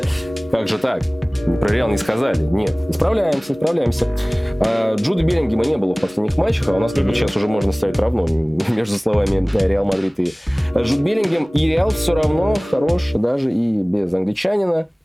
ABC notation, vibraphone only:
X:1
M:4/4
L:1/8
Q:"Swing 16ths" 1/4=91
K:Ebm
V:1 name="Vibraphone"
[DFGBe]3 z [=DFAB=d] [DFABd]2 z | [DFGBe]3 z [CGABe] [CGABe]2 z | [DFGBe]3 z [=DFAB=d] [DFABd]2 z | z8 |
[DFGBe]3 z [=DFAB=d] [DFABd]2 z |]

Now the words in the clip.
Как же так? Про Реал не сказали. Нет. Исправляемся, исправляемся. А, Джуда Беллингема не было в последних матчах, а у нас как бы сейчас уже можно ставить равно между словами Реал Мадрид и Джуд Беллингем. И Реал все равно хорош даже и без англичанина.